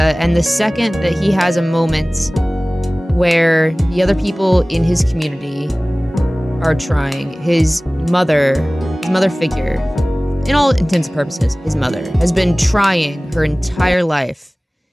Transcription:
0.00 2.32 C#3 medium
0.00 2.31 F#3 medium
0.00 6.13 F#3 medium
0.00 2.32 B3 medium
0.00 2.32 C#4 medium
0.00 2.32 D#4 medium
0.00 2.33 D#4 medium
0.00 2.32 A#4 medium
0.00 2.34 A#4 medium
0.00 0.47 D#5 medium
0.24 0.42 C#2 medium
0.46 0.92 C#5 medium
0.46 closed hi-hat medium
0.72 0.81 D#2 soft
0.93 1.34 D#2 medium
0.93 1.38 C#5 medium
0.93 closed hi-hat medium
1.41 2.33 D#5 medium
1.41 finger snap loud
1.41 closed hi-hat medium
1.89 2.29 F1 medium
1.89 closed hi-hat medium
2.34 2.98 F#1 loud
2.34 6.13 E3 medium
2.34 6.12 F#3 medium
2.34 6.13 A#3 medium
2.34 8.04 C#4 medium
2.34 13.94 F#4 medium
2.34 3.28 F#5 medium
2.34 kick loud
2.34 closed hi-hat medium
2.38 6.14 C#4 medium
2.38 6.15 E4 medium
2.38 6.16 A#4 medium
2.84 closed hi-hat medium
3.10 3.18 G#1 soft
3.10 kick medium
3.31 finger snap loud
3.31 closed hi-hat medium
3.79 3.90 G#1 soft
3.79 4.04 E3 medium
3.79 4.04 C#4 medium
3.79 kick medium
3.79 closed hi-hat medium
4.05 4.23 G#1 medium
4.05 4.26 F#3 medium
4.05 4.26 D#4 medium
4.27 4.52 G#3 medium
4.27 4.51 E4 medium
4.27 closed hi-hat medium
4.52 4.61 A#1 soft
4.52 4.74 A#3 medium
4.52 4.73 F#4 medium
4.52 kick medium
4.74 5.14 A#1 medium
4.74 4.99 G#4 medium
4.74 closed hi-hat medium
5.00 6.14 C#4 medium
5.00 6.13 A#4 medium
5.00 kick medium
5.22 finger snap loud
5.22 closed hi-hat medium
5.69 6.09 A#1 medium
5.69 closed hi-hat medium
6.14 6.79 B1 loud
6.14 9.95 D#3 medium
6.14 9.93 F#3 medium
6.14 9.93 B3 medium
6.14 9.95 B3 medium
6.14 9.94 C#4 medium
6.14 kick loud
6.14 closed hi-hat medium
6.19 9.95 D#4 medium
6.19 9.96 A#4 medium
6.65 closed hi-hat medium
6.90 6.99 C#2 soft
6.90 kick medium
7.12 finger snap loud
7.12 closed hi-hat medium
7.60 7.70 C#2 soft
7.60 kick medium
7.60 closed hi-hat medium
7.85 8.04 C#2 medium
8.08 9.97 D#4 medium
8.08 closed hi-hat medium
8.33 8.42 D#2 soft
8.55 8.95 D#2 loud
8.55 8.80 C#4 medium
8.55 8.80 A#4 medium
8.55 closed hi-hat medium
8.81 9.02 B3 medium
8.81 9.02 G#4 medium
9.03 9.28 A#3 medium
9.03 9.27 F#4 medium
9.03 9.49 G#5 medium
9.03 finger snap loud
9.03 closed hi-hat medium
9.29 9.50 F#3 medium
9.29 9.50 D#4 medium
9.51 9.91 F1 medium
9.51 9.75 F#3 medium
9.51 9.75 D#4 medium
9.51 9.76 F#5 medium
9.51 closed hi-hat medium
9.76 10.22 C#4 medium
9.76 10.22 D#5 medium
9.95 10.60 F#1 loud
9.95 13.75 E3 medium
9.95 13.74 F#3 medium
9.95 13.75 F#3 medium
9.95 13.75 A#3 medium
9.95 11.87 C#4 medium
9.95 13.75 C#4 medium
9.95 kick loud
9.95 closed hi-hat medium
10.01 13.76 E4 medium
10.01 13.77 A#4 medium
10.45 closed hi-hat medium
10.71 10.80 G#1 soft
10.71 kick medium
10.93 finger snap loud
10.93 closed hi-hat medium
11.41 11.52 G#1 soft
11.41 11.66 E3 medium
11.41 11.66 C#4 medium
11.41 kick medium
11.41 closed hi-hat medium
11.67 11.85 G#1 medium
11.67 11.88 F#3 medium
11.67 11.88 D#4 medium
11.88 12.13 G#3 medium
11.88 12.13 E4 medium
11.88 13.78 D#5 medium
11.88 closed hi-hat soft
12.05 closed hi-hat medium
12.14 12.23 A#1 soft
12.14 12.35 A#3 medium
12.14 12.35 F#4 medium
12.14 kick medium
12.21 closed hi-hat medium
12.36 12.76 A#1 medium
12.36 12.61 G#4 medium
12.36 closed hi-hat medium
12.62 13.75 C#4 medium
12.62 13.75 A#4 medium
12.62 kick loud
12.84 finger snap loud
12.84 closed hi-hat medium
13.32 13.72 A#1 medium
13.32 closed hi-hat medium
13.77 13.94 B1 loud
13.77 13.94 B2 medium
13.77 13.94 D#3 medium
13.77 13.94 F#3 medium
13.77 13.94 B3 medium
13.77 13.94 C#4 medium
13.77 13.94 F#5 medium
13.77 kick medium
13.77 closed hi-hat medium
13.82 13.94 A#3 medium
13.82 13.94 D#4 medium

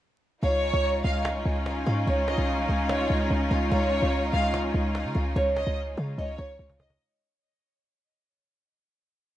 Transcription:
0.43 0.72 C#2 loud
0.43 6.96 G#3 medium
0.43 6.96 C#4 medium
0.43 6.96 D#4 medium
0.43 6.96 F4 medium
0.43 1.01 C#5 loud
0.43 1.01 F5 loud
0.73 1.03 C#2 loud
1.04 1.37 C#2 loud
1.04 1.83 D#5 medium
1.04 1.24 F5 medium
1.25 cajon slap loud
1.35 1.45 C2 loud
1.35 cajon slap soft
1.46 1.85 C#2 loud
1.66 cajon slap medium
1.86 2.06 G#2 loud
1.86 2.03 F5 medium
2.07 2.37 C#2 loud
2.07 2.65 C#5 loud
2.28 2.47 D#5 medium
2.28 cajon slap loud
2.38 2.68 C2 loud
2.69 3.08 C#2 loud
2.69 3.47 D#5 medium
2.89 3.28 C#5 medium
2.89 cajon slap loud
3.00 cajon slap soft
3.10 3.30 C#2 loud
3.30 3.50 C#2 loud
3.51 3.71 C#2 loud
3.51 3.67 F5 medium
3.71 4.01 C#2 loud
3.71 4.29 C#5 loud
3.71 4.29 F5 loud
4.02 4.32 C#2 loud
4.33 4.73 C#2 loud
4.33 5.12 D#5 medium
4.33 4.53 F5 medium
4.54 cajon slap loud
4.74 5.07 C#2 loud
4.95 cajon slap loud
5.05 5.15 C#3 loud
5.15 5.35 C#2 loud
5.15 5.32 F5 medium
5.36 5.66 C#2 loud
5.36 5.94 C#5 loud
5.56 5.76 D#5 medium
5.56 cajon slap loud
5.67 5.96 C#2 loud
5.87 cajon slap soft
5.97 6.17 C#3 loud
5.97 6.14 F5 medium
6.18 6.38 C#2 loud
6.18 6.76 C#5 medium
6.18 6.35 D#5 medium
6.38 6.58 C#2 loud
6.38 6.96 C#5 medium
6.59 6.99 C#2 loud
6.69 cajon bass medium
6.80 6.99 D#5 medium
6.80 cajon bass loud
6.90 cajon bass loud

